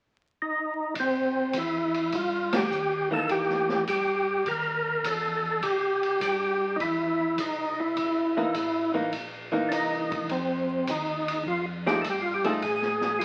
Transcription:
0.42 D#4
0.95 C2, kick, ride
1.00 C4
1.53 E2, kick, hi-hat pedal, ride
1.58 E4
1.94 ride
2.12 G2 F4, kick, ride
2.53 G4, snare, ride
2.70 D#2, hi-hat pedal
3.11 E3 A#3 D#4 A4
3.29 E2 G4, kick, ride
3.49 snare
3.69 snare
3.87 G2 G4, kick, hi-hat pedal, ride
4.46 D#2 A#4, kick, ride
5.04 E2 A4, kick, hi-hat pedal, ride
5.62 C2 G4, kick, ride
6.03 ride
6.21 G2 G4, kick, hi-hat pedal, ride
6.76 E2 D#4, kick, ride
6.81 E4
7.38 C2 D#4, kick, hi-hat pedal, ride
7.80 E4
7.96 G1, kick, ride
8.37 E3 A#3 D#4
8.54 A1, kick, hi-hat pedal, ride
8.94 E3 A#3 D#4
9.12 A#1, kick, ride
9.52 E3 A#3 D#4
9.69 C2 D4, kick, hi-hat pedal, ride
9.73 D#4
10.12 kick, ride
10.29 F2 C4, kick, ride
10.87 D#2 D#4, kick, hi-hat pedal, ride
11.28 ride
11.46 F2 F4, kick
11.86 F3 A3 D#4 G4 G#4, snare
12.02 G2 A4, kick, hi-hat pedal, ride
12.10 G4
12.22 F4
12.34 G4
12.44 F3 A3 D#4 G#4 A4, ride
12.62 A2 G#4, kick, ride
12.82 snare
13.01 snare
13.19 G2 F4 G#4, kick, hi-hat pedal, ride

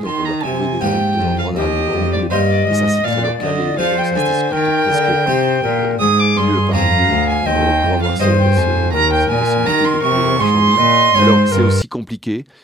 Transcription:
0.05 D#3 C6
0.25 A#5
0.43 C3 G#5
0.80 G#2 A#3 D#4 G4 G5
1.19 F2
1.39 F5
1.56 D#2 A#3 G4 D#5
1.93 F2
2.13 D5
2.30 G2 A#3 D#4 G4 C5 D#5
2.50 D5
2.67 G#2 D#5
3.04 A#2 D5 F5
3.24 D5
3.41 D3 D#5
3.78 F3 D4 G#4 C5 F5
3.99 G5
4.16 D3 G#5
4.52 D#3 A#4 G5
4.90 D3
5.26 C3 D#4 G4 C5
5.63 A#2 A#4
5.99 G#2 G#3 G#4 D#6
6.20 D6
6.37 G2 C6
6.73 F2 C4 D#4 G#4 F5 A#5
7.10 D2
7.29 G#5
7.46 D#2 C4 D#5 G5
7.82 F2
8.03 F5
8.20 G2 C4 D#4 G#4 C5 D#5
8.39 G5
8.56 F2 G#5
8.93 D#2 A#4 A#5
9.13 G5
9.30 A#2 G#5
9.66 D#3 D#4 G4 A#5
9.85 C6
10.03 C3 C#6
10.40 G#2 G#3 G#4 C6
10.78 A#2 D#5
11.14 G#2 D#4 G#4 C#5
11.19 C5
11.52 G2 A#4

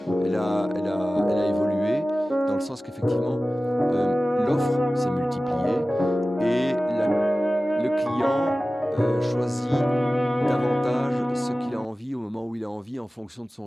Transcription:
0.07 F#3 C#4 F4 G#4 A#4
0.45 D#4
1.16 G#3 D#4 F#4
1.21 A#4 B4
1.28 C#5
2.29 C#4
3.02 B2 B3 D#4 A#4 B4
3.11 C#5
3.40 B3
3.77 D3 D4 E4 F#4 D5
4.47 C#3 C#4 D#4
4.51 F#4 A#4
4.59 B4
5.50 C#5 F#5
5.64 A#4 D#5
5.88 G#4 C#5
5.99 F#3 C#4 F4 G#4 A#4
6.37 D#4
7.05 G#3 D#4 F#4
7.10 A#4 C#5
8.06 G#5 C#6
8.20 C#4 F5 A#5
8.47 D#5 G#5
8.60 C#5 F#5
8.82 A#4 D#5
8.97 B2 B3 D#4 A#4 C#5
9.33 B3
9.70 C3 D3 E4 F#4 C5
9.80 D5
10.40 C#3 B3 D#4
10.45 F#4 C#5

